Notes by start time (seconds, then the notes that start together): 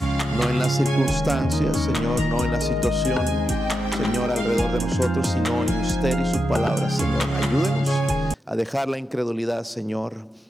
Already playing: C#3 G#3 C#4 D#4 F4 G#4 F5
0.00 C#2 C#4 F5
0.20 C#3, clap, closed hi-hat
0.41 C#3 F4, clap, closed hi-hat
0.54 G#2
0.64 C#3, closed hi-hat
0.86 G#4 C#5 G#5, closed hi-hat
1.08 D#1 D#3 A#4 D#5 G#5, closed hi-hat
1.30 D#2 A#3, closed hi-hat
1.41 D#2
1.52 D#3 D#4, closed hi-hat
1.63 C#1
1.74 D#2 C#4, closed hi-hat
1.95 C#1 D#3, clap, closed hi-hat
2.17 D#1 D#3 D#4 A#5, closed hi-hat
2.39 A#1 D#3, closed hi-hat
2.61 G#4 D#5, closed hi-hat
2.83 G#1 G#3 D#4 C5 D#5, closed hi-hat
3.05 C4 G#5, closed hi-hat
3.16 D#2, cross-stick
3.27 G#3 G#4, closed hi-hat
3.49 G#1 G4 G5, closed hi-hat
3.70 G#3, clap, closed hi-hat
3.93 G#3 G4, clap, closed hi-hat
4.04 clap
4.14 G#3, closed hi-hat
4.36 G#4 C5 F5, closed hi-hat
4.58 F1 F3 C5 F5 G#5, closed hi-hat
4.80 C4, closed hi-hat
4.92 F2
5.02 F3 F4, closed hi-hat
5.23 F2 D#4, closed hi-hat
5.46 F3, clap, closed hi-hat
5.67 F1 F3 F4 G#5, closed hi-hat
5.90 F1 F3, closed hi-hat
6.11 G#4 F5, closed hi-hat
6.33 C#2 C#3 F4 G#4 C#5, closed hi-hat
6.55 F2 G#3 G5, cross-stick, closed hi-hat
6.67 C#3, cross-stick
6.77 C#3 F4, closed hi-hat
6.99 C#2 C#4 F5, closed hi-hat
7.21 C#3, clap, closed hi-hat
7.42 C#3 F4, clap, closed hi-hat
7.54 G#2
7.65 C#3, closed hi-hat
7.86 G#4 C#5 G#5, closed hi-hat
8.09 D#1 D#3 D#4 A#4 G#5, closed hi-hat
8.30 D#2 A#3, closed hi-hat